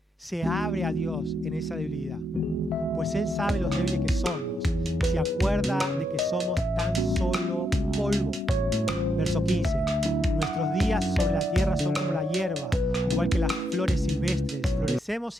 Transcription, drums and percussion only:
3.49 kick, closed hi-hat
3.72 cross-stick, closed hi-hat
3.88 closed hi-hat
4.08 kick, closed hi-hat
4.26 cross-stick, closed hi-hat
4.65 kick, closed hi-hat
4.86 closed hi-hat
5.01 kick, closed hi-hat
5.25 closed hi-hat
5.40 kick, closed hi-hat
5.64 closed hi-hat
5.80 cross-stick, closed hi-hat
6.19 closed hi-hat
6.40 closed hi-hat
6.57 kick, closed hi-hat
6.79 cross-stick, closed hi-hat
6.95 closed hi-hat
7.16 kick, closed hi-hat
7.33 cross-stick, closed hi-hat
7.72 kick, closed hi-hat
7.93 closed hi-hat
8.13 closed hi-hat
8.33 closed hi-hat
8.48 kick, closed hi-hat
8.72 closed hi-hat
8.88 cross-stick, closed hi-hat
9.26 closed hi-hat
9.48 closed hi-hat
9.65 kick, closed hi-hat
9.87 cross-stick, closed hi-hat
10.03 closed hi-hat
10.24 kick, closed hi-hat
10.42 cross-stick, closed hi-hat
10.80 kick, closed hi-hat
11.02 closed hi-hat
11.16 kick, closed hi-hat
11.41 closed hi-hat
11.56 kick, closed hi-hat
11.79 closed hi-hat
11.95 cross-stick, closed hi-hat
12.34 closed hi-hat
12.56 closed hi-hat
12.72 kick, closed hi-hat
12.94 cross-stick, closed hi-hat
13.11 closed hi-hat
13.31 kick, closed hi-hat
13.49 cross-stick, closed hi-hat
13.72 closed hi-hat
13.88 kick, closed hi-hat
14.09 closed hi-hat
14.28 closed hi-hat
14.49 closed hi-hat
14.64 kick, closed hi-hat
14.88 closed hi-hat

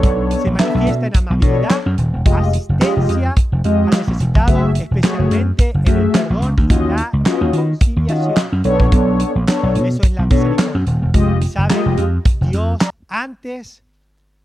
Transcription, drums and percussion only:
0.03 kick, closed hi-hat
0.31 closed hi-hat
0.59 snare, clap, closed hi-hat
0.87 closed hi-hat
1.14 kick, closed hi-hat
1.42 kick, closed hi-hat
1.70 snare, clap, closed hi-hat
1.98 closed hi-hat
2.26 kick, closed hi-hat
2.53 closed hi-hat
2.81 snare, clap, closed hi-hat
3.09 closed hi-hat
3.37 kick, closed hi-hat
3.64 closed hi-hat
3.92 snare, clap, closed hi-hat
4.20 closed hi-hat
4.35 kick
4.48 kick, closed hi-hat
4.75 closed hi-hat
5.03 snare, clap, closed hi-hat
5.31 closed hi-hat
5.59 kick, closed hi-hat
5.87 kick, closed hi-hat
6.14 snare, clap, closed hi-hat
6.42 closed hi-hat
6.58 kick
6.70 kick, closed hi-hat
6.98 closed hi-hat
7.25 snare, clap, closed hi-hat
7.53 closed hi-hat
7.81 kick, closed hi-hat
8.09 closed hi-hat
8.36 snare, clap, closed hi-hat
8.64 closed hi-hat
8.80 kick
8.92 kick, closed hi-hat
9.20 closed hi-hat
9.47 snare, clap, closed hi-hat
9.75 closed hi-hat
10.03 kick, closed hi-hat
10.31 kick, closed hi-hat
10.59 snare, clap, closed hi-hat
10.87 closed hi-hat
11.14 kick, closed hi-hat
11.42 closed hi-hat
11.69 snare, clap, closed hi-hat
11.98 closed hi-hat
12.25 kick, closed hi-hat
12.53 closed hi-hat
12.81 snare, clap, closed hi-hat

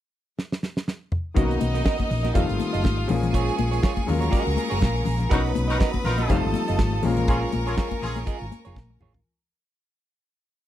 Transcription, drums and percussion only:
0.39 snare
0.52 snare
0.63 snare
0.77 snare
0.88 snare
1.12 mid tom
1.36 kick, closed hi-hat
1.51 closed hi-hat
1.61 closed hi-hat, muted conga, high conga
1.75 closed hi-hat
1.86 kick, snare, muted conga
1.99 kick, closed hi-hat, high conga
2.11 open hi-hat, muted conga, low conga
2.24 snare, closed hi-hat, high conga
2.35 kick, closed hi-hat, muted conga
2.49 closed hi-hat
2.60 closed hi-hat, high conga
2.74 closed hi-hat
2.84 kick, snare, muted conga, high conga
3.09 open hi-hat, muted conga, low conga
3.23 closed hi-hat, low conga
3.34 kick, closed hi-hat, muted conga
3.49 closed hi-hat
3.59 closed hi-hat, muted conga, high conga
3.73 closed hi-hat
3.83 kick, snare, muted conga
3.97 kick, closed hi-hat, high conga
4.08 open hi-hat, muted conga, low conga
4.22 snare, closed hi-hat, high conga
4.32 kick, closed hi-hat, muted conga
4.47 closed hi-hat
4.57 closed hi-hat, high conga
4.71 closed hi-hat
4.81 kick, snare, high conga
4.96 closed hi-hat
5.05 open hi-hat, muted conga, low conga
5.20 closed hi-hat, low conga
5.31 kick, closed hi-hat
5.46 closed hi-hat
5.55 closed hi-hat, muted conga, high conga
5.70 closed hi-hat
5.81 kick, snare
5.94 kick, closed hi-hat, high conga
6.04 open hi-hat, muted conga, low conga
6.18 closed hi-hat, high conga
6.29 kick, closed hi-hat, muted conga
6.54 closed hi-hat, muted conga, high conga
6.68 closed hi-hat
6.78 kick, snare, high conga
7.03 open hi-hat, muted conga, low conga
7.17 closed hi-hat, low conga
7.28 kick, closed hi-hat, muted conga
7.52 closed hi-hat, muted conga, high conga
7.67 closed hi-hat
7.77 kick, snare, muted conga
7.91 kick, closed hi-hat, high conga
8.02 open hi-hat, low conga
8.16 snare, closed hi-hat, high conga
8.27 kick, closed hi-hat, muted conga
8.52 closed hi-hat, high conga
8.65 closed hi-hat
8.76 kick, snare, muted conga, high conga
8.90 high conga
9.01 mid tom, muted conga, low conga
9.14 floor tom, low conga

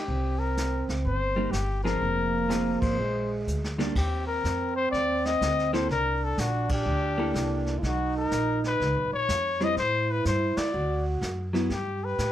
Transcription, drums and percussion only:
0.08 brush sweep
0.57 snare, hi-hat pedal
0.89 snare
1.05 brush sweep, kick
1.53 snare, hi-hat pedal
1.86 snare
2.02 brush sweep, kick
2.50 snare, hi-hat pedal
2.82 kick, ride
2.99 brush sweep
3.47 hi-hat pedal
3.64 snare
3.80 snare
3.96 brush sweep, kick, snare, crash
4.44 kick, snare, hi-hat pedal
4.93 brush sweep, kick, snare
5.25 snare
5.41 kick, snare, hi-hat pedal
5.58 snare
5.74 snare
5.89 brush sweep, kick, snare
6.38 kick, snare, hi-hat pedal
6.69 kick, ride
6.86 brush sweep
7.35 kick, snare, hi-hat pedal
7.66 snare
7.83 brush sweep, kick, snare
8.31 kick, snare, hi-hat pedal
8.64 snare
8.80 brush sweep, kick, snare
9.29 kick, snare, hi-hat pedal
9.60 snare
9.77 brush sweep, kick, snare
10.25 kick, snare, hi-hat pedal
10.57 snare, ride
10.73 brush sweep
11.22 kick, snare, hi-hat pedal
11.54 snare
11.70 brush sweep, kick, snare
12.18 kick, snare, hi-hat pedal

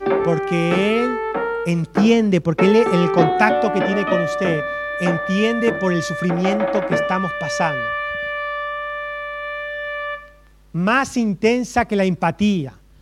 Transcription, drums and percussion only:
0.10 darbuka tek, frame drum
0.26 darbuka ka
0.71 darbuka dum, frame drum
0.88 darbuka ka
1.04 darbuka ka
1.34 darbuka tek, frame drum
1.65 darbuka ka
1.79 darbuka ka
1.95 darbuka dum, frame drum
2.58 darbuka tek, frame drum
2.74 darbuka ka
2.89 darbuka ka
3.21 frame drum, darbuka dum
3.37 darbuka ka
3.52 darbuka ka
3.81 darbuka tek, frame drum
4.14 darbuka ka
4.29 darbuka ka
4.44 darbuka dum, frame drum
4.90 darbuka ka
5.06 darbuka tek, frame drum
5.20 darbuka ka
5.37 darbuka ka
5.67 frame drum, darbuka dum
5.83 darbuka ka
5.99 darbuka ka
6.29 darbuka tek, frame drum
6.37 darbuka ka
6.44 darbuka tek
6.52 darbuka ka
6.60 darbuka tek
6.68 darbuka ka
6.75 darbuka tek
6.82 darbuka ka
6.90 darbuka dum, frame drum

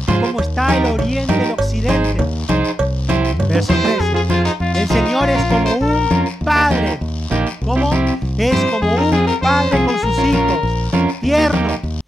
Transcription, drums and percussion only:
0.08 cowbell, high conga, low conga, short guiro
0.24 short guiro
0.38 cowbell, high conga, long guiro
0.69 cowbell, high conga, short guiro
0.85 short guiro
0.99 cowbell, high conga, low conga, long guiro
1.29 cowbell, high conga, low timbale, short guiro
1.44 short guiro
1.58 cowbell, high conga, long guiro
1.89 cowbell, high conga, short guiro
2.04 short guiro
2.19 cowbell, high conga, low conga, long guiro
2.49 cowbell, high conga, short guiro
2.65 short guiro
2.79 cowbell, high conga, long guiro
3.09 cowbell, high conga, short guiro
3.25 short guiro
3.40 cowbell, high conga, low conga, long guiro
3.55 high timbale
3.70 cowbell, high conga, low conga, short guiro
3.85 low timbale, short guiro
3.99 high conga, long guiro
4.30 high conga, short guiro
4.45 short guiro
4.60 high conga, long guiro
4.90 high conga, short guiro
5.06 short guiro
5.20 high conga, long guiro
5.50 high conga, short guiro
5.66 short guiro
5.81 high conga, long guiro
6.11 high conga, short guiro
6.26 short guiro
6.41 high conga, long guiro
6.71 high conga, short guiro
6.86 short guiro
7.01 high conga, long guiro
7.31 high conga, short guiro
7.47 short guiro
7.62 high conga, long guiro
7.92 high conga, short guiro
8.07 short guiro
8.22 high conga, long guiro
8.52 high conga, short guiro
8.67 short guiro
8.82 high conga, long guiro
9.12 high conga, short guiro
9.28 short guiro
9.42 high conga, long guiro
9.72 high conga, short guiro
9.88 short guiro
10.03 high conga, long guiro
10.33 high conga, short guiro
10.48 short guiro
10.63 high conga, long guiro
10.93 high conga, short guiro
11.09 short guiro
11.23 high conga, long guiro
11.53 high conga, short guiro
11.69 short guiro
11.83 high conga, long guiro

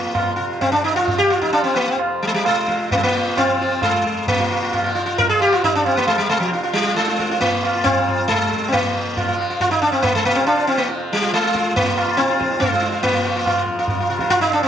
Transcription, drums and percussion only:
0.15 tabla na, tabla ge
0.61 tabla tin, tabla ge
1.08 tabla tin, tabla ge
1.30 tabla na
1.42 tabla ke
1.53 tabla na
1.99 tabla na
2.45 tabla na
2.68 tabla ke
2.91 tabla tin, tabla ge
3.37 tabla na, tabla ge
3.59 tabla te
3.82 tabla na, tabla ge
4.05 tabla ge
4.28 tabla tin, tabla ge
4.73 tabla na, tabla ge
4.96 tabla te
5.18 tabla tin, tabla ge
5.41 tabla na
5.64 tabla tin, tabla ge
5.85 tabla na
6.07 tabla na
6.30 tabla na
6.52 tabla te
6.74 tabla te
6.97 tabla te
7.08 tabla te
7.19 tabla ke
7.30 tabla te
7.41 tabla tin, tabla ge
7.64 tabla na
7.86 tabla na, tabla ge
8.08 tabla ge
8.30 tabla na, tabla ge
8.52 tabla ge
8.73 tabla tin, tabla ge
9.17 tabla na, tabla ge
9.60 tabla tin, tabla ge
9.82 tabla na
10.04 tabla tin, tabla ge
10.26 tabla na
10.36 tabla ke
10.47 tabla na
10.69 tabla na
10.91 tabla te
11.12 tabla te
11.34 tabla na
11.55 tabla ke
11.76 tabla tin, tabla ge
11.98 tabla na
12.19 tabla te
12.30 tabla te
12.41 tabla ke
12.51 tabla te
12.62 tabla na, tabla ge
12.83 tabla te
13.04 tabla tin, tabla ge
13.46 tabla na, tabla ge
13.67 tabla ge
13.88 tabla tin, tabla ge
14.09 tabla na
14.19 tabla ke
14.30 tabla tin, tabla ge
14.51 tabla na

